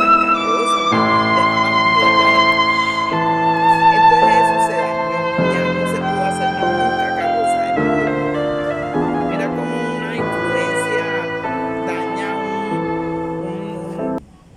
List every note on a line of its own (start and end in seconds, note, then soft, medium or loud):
0.00 0.48 G#3 medium
0.00 0.88 B3 medium
0.00 0.89 E4 soft
0.00 0.89 B4 medium
0.00 0.36 E6 loud
0.36 0.94 D6 loud
0.91 1.98 A1 medium
0.91 1.98 A2 medium
0.91 3.14 C6 loud
2.01 3.08 A3 soft
2.01 3.08 E4 soft
2.01 3.08 C5 medium
3.11 4.91 E3 soft
3.11 4.80 A5 loud
4.22 5.36 A3 soft
4.22 5.37 E4 soft
4.22 5.36 C5 medium
4.79 6.03 C5 medium
5.38 6.59 F1 medium
5.38 6.58 F2 medium
6.04 7.22 G5 medium
6.62 7.74 F4 soft
6.62 7.74 C5 soft
7.20 7.78 F5 medium
7.76 8.91 D2 medium
7.76 8.91 D4 soft
7.76 8.91 F4 soft
7.76 8.91 A#4 soft
7.76 8.09 E5 medium
8.07 8.36 C5 medium
8.34 8.72 D5 medium
8.70 8.84 E5 medium
8.83 8.95 F5 medium
8.93 10.16 E2 medium
8.93 10.15 D4 soft
8.93 10.15 F4 soft
8.93 10.16 G#4 soft
8.93 9.03 G#5 soft
9.02 9.10 A5 medium
9.08 9.15 F5 medium
9.14 9.22 G#5 medium
9.21 9.30 F5 medium
9.29 9.37 E5 medium
9.36 9.45 D5 medium
9.44 9.55 C5 medium
9.53 10.17 B4 medium
10.17 11.42 A1 medium
10.17 11.42 A2 medium
10.17 11.46 B4 medium
11.44 12.67 C4 soft
11.44 12.67 E4 soft
11.44 13.98 A4 medium
11.44 12.67 A4 soft
12.71 14.18 E3 soft
13.98 14.18 C4 soft
13.98 14.18 E4 soft
13.98 14.18 A4 soft